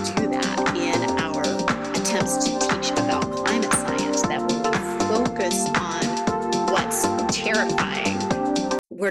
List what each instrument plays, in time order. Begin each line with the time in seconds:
Already playing: fm bass G2, analog synth pad A#3 G4 F5 A5, synth stab A#3 F4 A4
0.07 closed hi-hat, cabasa
0.17 fm bass A#1, synth arpeggio sound A#3, synth stab C4 D4 G4, analog synth pad C5 D5 A#5, kick, closed hi-hat, cabasa
0.33 cabasa
0.43 fm bass A#1, synth arpeggio sound G3, open hi-hat, cabasa
0.57 synth stab C4 D4 G4, closed hi-hat, cabasa
0.68 synth arpeggio sound G3, kick, clap, closed hi-hat, cabasa
0.82 cabasa
0.93 fm bass A#2, synth arpeggio sound A#3, synth stab C4 D4 G4, open hi-hat, cabasa
1.08 fm bass F2, closed hi-hat, cabasa
1.18 synth arpeggio sound G3, kick, closed hi-hat, cabasa
1.34 closed hi-hat, cabasa
1.44 synth arpeggio sound G3, open hi-hat, cabasa
1.59 fm bass A#1, closed hi-hat, cabasa
1.69 synth arpeggio sound A#3, kick, clap, closed hi-hat, cabasa
1.85 closed hi-hat, cabasa
1.95 fm bass A#1, synth arpeggio sound G3, open hi-hat, cabasa
2.09 closed hi-hat, cabasa
2.20 fm bass A#1, synth arpeggio sound G3, synth stab C4 D4 G4, analog synth pad C6, kick, closed hi-hat, cabasa
2.36 cabasa
2.46 fm bass A#1, synth arpeggio sound A#3, open hi-hat, cabasa
2.61 synth stab C4 D4 G4, closed hi-hat, cabasa
2.70 synth arpeggio sound G3, kick, clap, closed hi-hat, cabasa
2.86 closed hi-hat, cabasa
2.96 fm bass A#2, synth arpeggio sound G3, synth stab C4 D4 G4, open hi-hat, cabasa
3.12 fm bass F2, closed hi-hat, cabasa
3.21 synth arpeggio sound A#3, kick, closed hi-hat, cabasa
3.37 closed hi-hat, cabasa
3.47 synth arpeggio sound G3, clap, open hi-hat, cabasa
3.62 closed hi-hat, cabasa
3.72 synth arpeggio sound A#3, synth stab C4 D4 G4, kick, clap, closed hi-hat, cabasa
3.88 synth stab C4 D4 A#4, kick, closed hi-hat, cabasa
3.98 fm bass G1, synth arpeggio sound G3, open hi-hat, cabasa
4.13 synth arpeggio sound D4, closed hi-hat, cabasa
4.24 fm bass G1, synth arpeggio sound G3, synth stab A#3 F4 A4, analog synth pad A#3 G4 F5 A5, kick, closed hi-hat, cabasa
4.39 cabasa
4.49 fm bass G1, synth arpeggio sound A#3, open hi-hat, cabasa
4.64 synth stab A#3 F4 A4, closed hi-hat, cabasa
4.74 synth arpeggio sound G3, kick, clap, closed hi-hat, cabasa
4.90 cabasa
5.00 fm bass G2, synth arpeggio sound G3, synth stab A#3 F4 A4, open hi-hat, cabasa
5.15 fm bass D2, closed hi-hat, cabasa
5.25 synth arpeggio sound A#3, kick, closed hi-hat, cabasa
5.41 closed hi-hat, cabasa
5.51 synth arpeggio sound G3, open hi-hat, cabasa
5.66 fm bass G1, closed hi-hat, cabasa
5.76 synth arpeggio sound G3, kick, clap, closed hi-hat, cabasa
5.91 closed hi-hat, cabasa
6.02 fm bass G1, synth arpeggio sound A#3, open hi-hat, cabasa
6.17 closed hi-hat, cabasa
6.27 fm bass G1, synth arpeggio sound G3, synth stab A#3 F4 A4, analog synth pad G5, kick, closed hi-hat, cabasa
6.42 cabasa
6.53 fm bass G1, synth arpeggio sound G3, open hi-hat, cabasa
6.67 synth stab A#3 F4 A4, closed hi-hat, cabasa
6.78 synth arpeggio sound A#3, kick, clap, closed hi-hat, cabasa
6.93 cabasa
7.03 fm bass G2, synth arpeggio sound G3, synth stab A#3 F4 A4, open hi-hat, cabasa
7.18 fm bass D2, closed hi-hat, cabasa
7.29 synth arpeggio sound G3, kick, closed hi-hat, cabasa
7.44 closed hi-hat, cabasa
7.54 synth arpeggio sound A#3, open hi-hat, cabasa
7.69 fm bass G1, closed hi-hat, cabasa
7.79 synth arpeggio sound G3, kick, clap, closed hi-hat, cabasa
7.95 closed hi-hat, cabasa
8.05 fm bass G2, synth arpeggio sound G3, open hi-hat, cabasa
8.20 closed hi-hat, cabasa
8.30 fm bass A#1, synth arpeggio sound A#3, synth stab C4 D4 G4, analog synth pad C5 D5 A#5, kick, closed hi-hat, cabasa
8.45 cabasa
8.56 fm bass A#1, synth arpeggio sound G3, open hi-hat, cabasa
8.71 synth stab C4 D4 G4, closed hi-hat, cabasa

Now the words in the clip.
do that in our attempts to teach about climate science, that when we focus on what's terrifying, we're